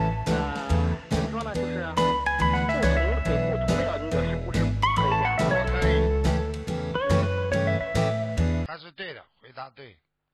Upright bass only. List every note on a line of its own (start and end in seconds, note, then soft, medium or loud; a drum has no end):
0.00 0.25 A1 medium
0.27 0.53 C#2 medium
0.56 muted upright bass stroke soft
0.70 0.96 E2 loud
0.98 muted upright bass stroke soft
1.12 1.54 D2 loud
1.55 1.96 E2 medium
1.98 2.39 C#2 medium
2.40 2.82 D2 medium
2.83 3.24 C#2 medium
3.26 3.67 B1 loud
3.68 4.10 F#1 medium
4.12 4.53 E1 medium
4.54 4.96 G#1 medium
4.97 5.38 A1 medium
5.40 5.81 B1 medium
5.82 6.23 C#2 loud
6.25 6.66 D2 medium
6.67 6.93 E2 loud
6.95 muted upright bass stroke soft
7.09 7.51 F#2 medium
7.52 7.78 G2 loud
7.80 muted upright bass stroke soft
7.94 8.36 A2 medium
8.37 8.66 E2 medium